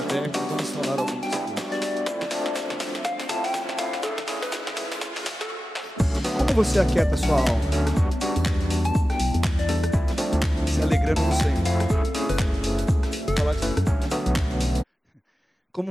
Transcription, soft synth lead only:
0.98 A5
1.23 G5
1.72 D5
3.05 F5
3.29 A5
3.44 G5
3.78 F5
4.03 A4
4.42 B4
5.41 A4
6.98 D5
7.23 F#5
7.38 E5
8.85 A5
9.10 G5
9.59 D5
10.92 F5
11.16 A5
11.31 G5
11.65 F5
11.90 A4
12.29 B4
13.28 A4

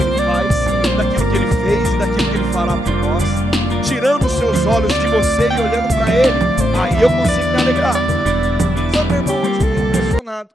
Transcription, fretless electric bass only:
Already playing: C2
0.50 A#1
1.17 G1
1.51 A#1
2.86 F1
4.21 D2
5.90 C2
6.57 A1
6.91 E2
8.25 E1
9.60 C2

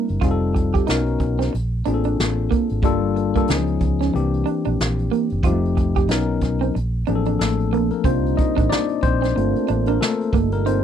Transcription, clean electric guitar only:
0.21 F4
0.55 muted clean electric guitar stroke
0.74 G4
0.87 D#4
1.20 muted clean electric guitar stroke
1.39 C4
1.53 muted clean electric guitar stroke
1.85 D4
2.05 D4
2.51 A#3
2.84 G3
3.16 muted clean electric guitar stroke
3.36 A#3
3.49 D4
3.81 muted clean electric guitar stroke
4.01 C#4
4.14 muted clean electric guitar stroke
4.46 D4
4.65 D4
5.11 A#3
5.44 F4
5.77 muted clean electric guitar stroke
5.96 G4
6.09 D#4
6.43 muted clean electric guitar stroke
6.61 C4
6.75 muted clean electric guitar stroke
7.07 D4
7.27 D4
7.73 A#3
8.05 C4
8.38 muted clean electric guitar stroke
8.57 D4
8.70 D#4
9.03 muted clean electric guitar stroke
9.22 C4
9.36 muted clean electric guitar stroke
9.69 D4
9.88 D4
10.34 A#3
10.66 D#4

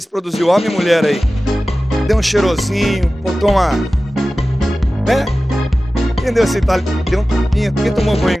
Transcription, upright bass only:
1.23 G#1
1.68 C2
2.13 A#1
2.57 G#1
2.81 A#1
3.03 D#2
3.48 A#1
3.93 C#2
4.37 C2
4.61 D#2
4.83 G#1
5.27 C2
5.73 A#1
6.17 G#1
6.41 A#1
6.62 D#2
7.07 A#1
7.53 C#2
7.98 C2
8.21 D#2

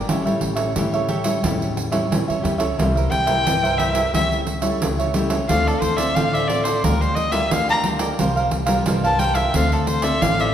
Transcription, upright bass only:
0.09 A1
0.41 A1
0.76 A2
1.43 E2
2.11 A#1
2.29 G2
2.44 E2
2.59 C#2
2.79 C2
3.11 C2
3.46 C2
4.13 C#2
4.81 C#2
5.49 D2
5.81 D2
6.17 D3
6.84 D2
7.52 D2
8.19 C2
8.51 C2
8.86 C2
9.54 D2
10.21 A1

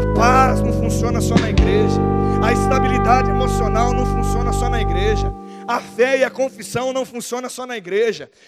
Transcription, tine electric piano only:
Already playing: G#3 D#4 F#4 G#4 B4
0.15 G#3 D#4 F#4 B4
0.19 C#5
1.50 G3
1.54 D4 F4
1.62 A4
1.66 A#4

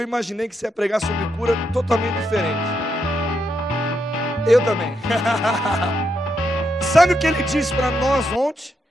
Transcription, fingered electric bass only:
1.02 E2
1.69 F#2
2.36 G#2
2.79 muted fingered electric bass stroke
3.02 E2
3.70 B2
4.37 A2
5.04 G#2
5.71 F#2
6.38 E2
7.04 D2
7.72 C#2

